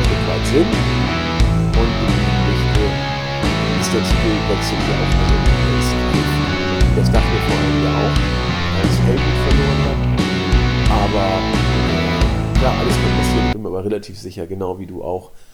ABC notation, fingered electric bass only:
X:1
M:4/4
L:1/8
Q:1/4=89
K:Alyd
V:1 name="Fingered electric bass" clef=bass
A,,,2 B,,, E,, A,,, F,,, B,,,2 | C,,2 A,,, F,, A,,,2 F,,,2 | B,,,2 =D,, F,, B,,, A,,, D,,2 | B,,, ^E,, B,,, B,,, =D,, B,,, F,, B,,, |
A,,,2 B,,, E,, A,,, F,,, B,,,2 |]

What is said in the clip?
Stück weit Sinn. Und in diesem Lichte ist der Titelwechsel hier auch, also er ist reif, kann man sagen. Gut, das dachten wir vor einem Jahr auch, als Helmut verloren hat. Aber äh, klar, alles kann passieren. Ich bin mir aber relativ sicher, genau wie du auch,